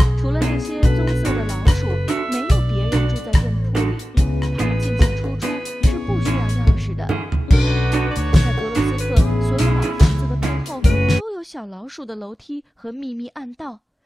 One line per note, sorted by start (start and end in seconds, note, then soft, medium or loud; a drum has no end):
0.00 0.57 B1 medium
0.00 0.36 B3 medium
0.00 0.37 C#4 medium
0.00 0.38 E4 medium
0.00 0.84 G#4 medium
0.00 0.42 G#5 medium
0.00 cross-stick loud
0.40 0.79 B3 soft
0.40 0.53 B3 medium
0.40 0.83 C#4 soft
0.40 0.83 E4 soft
0.40 0.53 E4 medium
0.40 0.53 G#4 medium
0.40 0.84 G#4 medium
0.40 closed hi-hat medium
0.40 high bongo medium
0.40 low bongo medium
0.65 closed hi-hat soft
0.80 1.20 B1 medium
0.80 4.12 B3 medium
0.80 4.13 D4 medium
0.80 4.14 F#4 medium
0.80 kick loud
0.80 closed hi-hat medium
0.85 4.15 A4 medium
0.85 1.27 B4 medium
1.07 cross-stick medium
1.25 1.63 G#1 medium
1.25 1.36 D4 medium
1.25 1.37 F#4 medium
1.25 1.37 A4 medium
1.25 1.68 C#5 loud
1.25 closed hi-hat medium
1.25 high bongo soft
1.49 closed hi-hat medium
1.65 2.04 F#1 medium
1.65 2.11 B4 loud
1.65 kick loud
1.65 cross-stick loud
1.65 closed hi-hat loud
1.65 high bongo medium
1.90 high bongo medium
2.08 2.20 D4 medium
2.08 2.20 F#4 medium
2.08 2.20 A4 medium
2.08 2.51 E5 medium
2.08 closed hi-hat medium
2.08 low bongo medium
2.32 closed hi-hat medium
2.50 2.88 B1 medium
2.50 3.72 D5 loud
2.50 kick loud
2.50 closed hi-hat loud
2.92 3.13 B1 medium
2.92 3.03 D4 medium
2.92 3.04 F#4 medium
2.92 3.04 A4 medium
2.92 cross-stick medium
2.92 closed hi-hat medium
3.16 closed hi-hat soft
3.33 3.92 A1 loud
3.33 kick loud
3.33 cross-stick loud
3.33 closed hi-hat medium
3.75 3.87 D4 medium
3.75 3.87 F#4 medium
3.75 3.87 A4 medium
3.75 closed hi-hat medium
3.75 high bongo medium
3.75 low bongo medium
3.99 closed hi-hat soft
4.14 4.55 C#2 medium
4.14 5.79 B3 medium
4.14 5.80 C#4 medium
4.14 5.39 B4 medium
4.14 kick loud
4.14 closed hi-hat medium
4.18 5.81 E4 medium
4.18 5.82 G#4 medium
4.42 cross-stick medium
4.58 4.96 A1 medium
4.58 4.70 B3 medium
4.58 4.71 E4 medium
4.58 4.71 G#4 medium
4.58 closed hi-hat medium
4.58 high bongo soft
4.83 closed hi-hat soft
4.99 5.38 G#1 medium
4.99 kick loud
4.99 cross-stick loud
4.99 closed hi-hat loud
4.99 high bongo medium
5.24 high bongo medium
5.42 5.54 B3 medium
5.42 5.54 E4 medium
5.42 5.54 G#4 medium
5.42 5.82 B4 medium
5.42 closed hi-hat medium
5.42 low bongo medium
5.65 closed hi-hat medium
5.81 7.46 B3 medium
5.81 7.47 C#4 medium
5.81 kick loud
5.81 closed hi-hat loud
5.85 7.48 E4 medium
5.85 7.49 G#4 medium
5.85 7.07 C#5 loud
6.08 6.24 A1 loud
6.25 6.63 A1 medium
6.25 6.37 C#4 medium
6.25 6.38 E4 medium
6.25 6.38 G#4 medium
6.25 closed hi-hat medium
6.25 high bongo soft
6.49 closed hi-hat soft
6.67 7.05 G#1 medium
6.67 kick loud
6.67 high tom medium
6.67 high bongo medium
7.09 7.21 C#4 medium
7.09 7.21 E4 medium
7.09 7.22 G#4 medium
7.09 mid tom medium
7.09 high bongo medium
7.09 low bongo medium
7.32 floor tom medium
7.48 8.09 B1 medium
7.48 8.74 B3 medium
7.48 9.13 C#4 medium
7.48 9.14 D4 medium
7.48 8.73 D4 medium
7.48 8.74 F#4 medium
7.48 kick loud
7.48 crash medium
7.52 9.15 F#4 medium
7.52 9.16 A4 medium
7.52 8.07 B4 loud
7.92 8.04 D4 medium
7.92 8.05 F#4 medium
7.92 8.05 A4 medium
7.92 closed hi-hat medium
8.11 8.19 D5 medium
8.16 8.33 D2 medium
8.16 8.35 C#5 loud
8.16 closed hi-hat medium
8.33 8.55 B1 medium
8.33 8.96 C#5 loud
8.33 kick loud
8.33 snare loud
8.33 closed hi-hat loud
8.33 high bongo medium
8.58 high bongo medium
8.75 9.14 G#1 medium
8.75 8.87 D4 medium
8.75 8.88 F#4 loud
8.75 8.88 A4 medium
8.75 closed hi-hat medium
8.98 9.17 B4 medium
8.98 closed hi-hat medium
9.15 9.55 A1 loud
9.15 10.40 A3 medium
9.15 10.80 B3 medium
9.15 10.81 C#4 medium
9.15 10.40 C#4 medium
9.15 10.40 E4 medium
9.15 10.82 E4 medium
9.15 kick loud
9.15 closed hi-hat medium
9.20 10.40 G#4 medium
9.20 10.83 G#4 medium
9.59 9.80 B1 medium
9.59 9.71 C#4 medium
9.59 9.71 E4 loud
9.59 9.72 G#4 medium
9.59 closed hi-hat loud
9.82 9.91 C#4 medium
9.82 9.90 E4 medium
9.82 9.90 G#4 medium
9.82 closed hi-hat soft
10.00 10.59 C#2 loud
10.00 kick loud
10.00 snare loud
10.00 closed hi-hat medium
10.00 high bongo medium
10.43 10.54 C#4 medium
10.43 10.55 E4 medium
10.43 10.55 G#4 medium
10.43 closed hi-hat medium
10.43 high bongo medium
10.43 low bongo medium
10.66 closed hi-hat medium
10.82 11.21 F#1 loud
10.82 10.91 G#3 medium
10.82 11.21 A3 medium
10.82 11.21 C#4 medium
10.82 11.21 F#4 medium
10.82 11.21 B4 loud
10.82 kick loud
10.82 closed hi-hat loud
10.86 11.21 A3 medium
10.86 11.21 E4 medium
10.86 11.21 G#4 medium
11.09 snare medium